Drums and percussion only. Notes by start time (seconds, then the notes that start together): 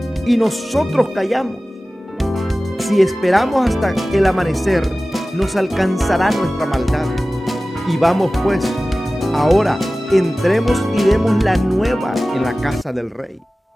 0.02 closed hi-hat
0.16 kick, closed hi-hat
0.31 closed hi-hat
0.44 cross-stick, closed hi-hat
0.60 closed hi-hat
0.76 closed hi-hat
0.89 closed hi-hat
2.20 kick, closed hi-hat, muted conga
2.36 snare, closed hi-hat
2.49 kick, closed hi-hat, muted conga
2.65 closed hi-hat
2.79 snare, high conga
2.93 closed hi-hat
3.07 closed hi-hat, low conga
3.23 closed hi-hat
3.36 closed hi-hat, muted conga, low conga
3.52 closed hi-hat
3.67 kick, closed hi-hat, muted conga
3.82 closed hi-hat
3.95 snare, high conga
4.10 closed hi-hat, high conga
4.25 kick, closed hi-hat
4.39 closed hi-hat, high conga
4.54 closed hi-hat, muted conga
4.69 closed hi-hat
4.84 kick, closed hi-hat
4.98 closed hi-hat
5.12 snare, high conga
5.27 closed hi-hat
5.42 kick, closed hi-hat, low conga
5.56 closed hi-hat
5.70 closed hi-hat, muted conga
5.85 closed hi-hat
6.01 kick, closed hi-hat, muted conga, low conga
6.15 closed hi-hat
6.29 snare, high conga
6.43 closed hi-hat, high conga
6.60 closed hi-hat
6.73 kick, closed hi-hat, high conga
6.88 kick, closed hi-hat, muted conga
7.03 snare, closed hi-hat
7.18 kick, closed hi-hat
7.32 closed hi-hat
7.47 snare, high conga
7.61 closed hi-hat
7.76 closed hi-hat, low conga
7.90 closed hi-hat
8.04 closed hi-hat, muted conga, low conga
8.20 closed hi-hat
8.34 kick, closed hi-hat, muted conga
8.49 closed hi-hat
8.63 snare, high conga
8.77 closed hi-hat, high conga
8.92 kick, closed hi-hat
9.06 closed hi-hat, high conga
9.21 closed hi-hat, muted conga
9.36 snare, closed hi-hat
9.51 kick, closed hi-hat
9.65 closed hi-hat
9.81 snare, high conga
9.94 closed hi-hat
10.10 closed hi-hat, low conga
10.24 closed hi-hat
10.37 closed hi-hat, muted conga
10.54 closed hi-hat
10.68 kick, closed hi-hat, muted conga, low conga
10.83 closed hi-hat
10.97 snare, high conga
11.11 kick, closed hi-hat, high conga
11.27 closed hi-hat
11.40 kick, closed hi-hat, high conga
11.55 kick, closed hi-hat, muted conga
11.71 closed hi-hat
11.84 kick, closed hi-hat, muted conga
12.01 closed hi-hat
12.14 snare, high conga
12.29 closed hi-hat
12.43 closed hi-hat, low conga
12.58 closed hi-hat
12.71 closed hi-hat, muted conga, low conga